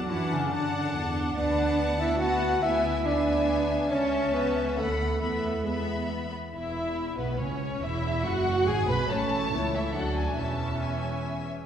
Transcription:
0.00 0.10 E2 medium
0.00 0.10 F#3 medium
0.00 0.12 F#4 medium
0.10 0.94 F#2 medium
0.10 0.31 E3 medium
0.10 0.51 D4 medium
0.10 0.32 E4 medium
0.10 0.51 F#5 medium
0.10 0.52 A5 medium
0.31 0.53 C#3 medium
0.31 0.54 C#4 medium
0.52 1.15 D3 medium
0.52 1.35 D4 medium
0.52 1.16 D4 medium
0.52 1.35 F#5 medium
0.52 1.36 A5 medium
0.95 1.37 E2 medium
1.36 2.61 D2 medium
1.36 2.20 B3 medium
1.36 1.96 D4 medium
1.36 2.02 D5 medium
1.36 2.19 F#5 medium
1.36 2.19 A5 medium
2.00 2.20 E4 medium
2.00 2.20 E5 medium
2.21 2.61 B3 medium
2.21 2.62 F#4 medium
2.21 2.62 F#5 medium
2.21 2.62 A5 medium
2.63 3.89 D2 medium
2.63 3.05 B3 medium
2.63 3.05 E4 medium
2.63 3.08 E5 loud
2.63 3.05 E5 medium
2.63 3.05 G#5 medium
3.06 3.90 B3 medium
3.06 3.91 D4 medium
3.06 3.90 D5 medium
3.06 3.90 E5 medium
3.06 3.89 G#5 medium
3.91 4.76 C#2 medium
3.91 4.33 C#4 medium
3.91 4.76 C#4 medium
3.91 4.35 C#5 medium
3.91 4.76 E5 medium
3.91 4.78 A5 medium
4.34 4.77 B3 medium
4.34 4.77 B4 medium
4.77 5.21 D2 medium
4.77 5.20 A3 medium
4.77 5.20 B3 medium
4.77 5.21 A4 medium
4.77 5.21 F#5 medium
4.77 5.20 B5 medium
5.21 6.33 E2 medium
5.21 5.64 A3 medium
5.21 5.63 B3 medium
5.21 5.67 A4 medium
5.21 5.64 E5 soft
5.21 5.65 B5 soft
5.65 6.09 G#3 soft
5.65 6.32 B3 medium
5.65 6.09 G#4 medium
5.65 6.32 E5 medium
5.65 6.32 B5 soft
6.54 7.14 E1 soft
6.54 7.15 E2 medium
6.54 7.15 E4 soft
6.54 7.15 E4 medium
6.54 7.14 E5 medium
7.18 7.40 B1 medium
7.18 7.40 B2 soft
7.18 7.40 B3 soft
7.18 7.39 B4 medium
7.39 7.83 C#2 soft
7.39 7.82 C#4 soft
7.39 7.82 C#5 medium
7.82 8.24 E1 medium
7.82 8.24 E2 medium
7.82 8.24 E4 medium
7.82 8.25 E4 medium
7.82 8.25 E5 medium
8.24 8.68 F#1 medium
8.24 8.67 F#2 medium
8.24 8.67 F#4 medium
8.24 8.68 F#4 medium
8.24 8.67 F#5 medium
8.67 8.89 G#1 medium
8.67 8.89 G#2 medium
8.67 8.89 G#4 medium
8.67 8.75 G#4 medium
8.67 8.89 G#5 medium
8.88 9.10 B1 medium
8.88 9.10 B2 medium
8.88 9.09 B4 medium
8.88 9.10 B4 medium
8.88 9.09 B5 medium
9.09 9.49 A1 medium
9.09 9.49 A2 medium
9.09 9.17 F#3 medium
9.09 9.49 A3 medium
9.09 9.49 C#4 soft
9.09 9.91 C#5 medium
9.09 9.74 A5 medium
9.31 9.51 E3 soft
9.52 9.95 C#2 medium
9.52 9.95 C#2 soft
9.52 9.94 E3 soft
9.52 9.74 B3 medium
9.52 9.94 E4 soft
9.73 9.94 A3 soft
9.73 9.95 E5 medium
9.94 10.38 D2 soft
9.94 10.38 F#3 soft
9.94 10.37 A3 soft
9.94 10.38 D4 soft
9.94 10.38 A4 soft
9.94 10.17 F#5 medium
10.16 10.37 G#5 medium
10.37 11.46 E1 soft
10.37 11.46 E2 soft
10.37 11.48 E3 soft
10.37 11.48 C#4 soft
10.37 11.46 E5 soft
10.37 10.82 A5 medium
10.82 11.47 G#5 soft

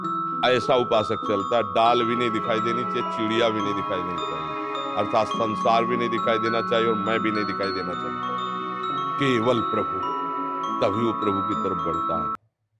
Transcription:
0.03 1.81 E3 medium
0.03 1.21 E6 medium
0.32 1.21 B3 soft
0.62 1.81 G#4 soft
0.92 1.82 B4 medium
0.92 1.26 D#6 medium
1.22 1.83 B3 soft
1.22 1.39 C#6 medium
1.40 1.82 D#6 medium
1.85 3.59 E3 medium
1.85 3.61 F#3 medium
1.85 3.61 E4 medium
1.85 7.06 G#4 medium
1.85 2.01 E6 medium
2.01 2.42 C#6 medium
2.15 2.73 G#4 soft
2.44 3.59 B4 soft
2.44 2.51 D#6 medium
2.58 3.05 E6 medium
2.74 3.33 G#4 medium
3.00 3.62 B5 medium
3.05 3.61 E5 medium
3.35 3.62 G#4 soft
3.60 5.30 C#3 medium
3.60 4.14 C#6 medium
3.64 5.33 C#3 medium
3.64 5.34 D#4 medium
3.92 4.48 D#4 soft
4.18 5.31 G#4 medium
4.18 4.72 D#6 medium
4.49 5.04 D#4 medium
4.75 5.32 C#5 medium
4.75 5.16 D#6 medium
5.05 5.33 D#4 medium
5.31 7.06 F#2 medium
5.31 5.59 C#6 medium
5.36 7.09 A2 medium
5.36 8.86 F#3 medium
5.61 6.21 A3 medium
5.61 6.22 C#6 medium
5.92 7.06 C#4 medium
6.18 6.50 E6 medium
6.23 6.80 A3 medium
6.46 6.76 F#6 medium
6.52 7.08 F#4 medium
6.75 7.05 E6 medium
6.82 7.10 A3 soft
7.06 8.86 B2 medium
7.06 10.62 F#4 medium
7.06 7.38 D#6 medium
7.11 8.85 B2 medium
7.35 7.62 F#6 medium
7.40 7.98 D#4 soft
7.63 7.94 F#6 medium
7.70 8.85 F#4 medium
7.93 8.27 D#6 medium
8.00 8.58 D#4 soft
8.23 8.41 C#6 medium
8.29 8.86 B4 medium
8.38 8.82 D#6 medium
8.59 8.88 D#4 soft
8.83 9.01 E6 medium
8.88 10.63 C#3 medium
8.88 12.35 E3 medium
8.88 12.35 C#4 medium
8.98 9.46 C#6 medium
9.18 9.77 C#4 soft
9.43 9.59 D#6 medium
9.48 10.63 E4 soft
9.57 10.06 E6 medium
9.78 10.36 C#4 soft
10.03 10.60 B5 medium
10.07 10.64 G#4 medium
10.37 10.65 C#4 soft
10.64 12.35 A2 medium
10.64 10.92 C#6 medium
10.93 11.53 A3 soft
10.93 11.24 D#6 medium
11.22 12.35 C#4 medium
11.22 11.50 E6 medium
11.52 12.11 A3 medium
11.52 11.82 D#6 medium
11.79 11.95 C#6 medium
11.84 12.35 E4 medium
11.94 12.35 E6 medium
12.12 12.35 A3 soft

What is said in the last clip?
ऐसा उपासक चलता है डाल भी नहीं दिखाई देनी चाहिए, चिड़िया भी नहीं दिखाई देनी चाहिए। अर्थात संसार भी नहीं दिखाई देना चाहिए और मैं भी नहीं दिखाई देना चाहिए। केवल प्रभु, तभी वो प्रभु की तरफ़ बढ़ता है।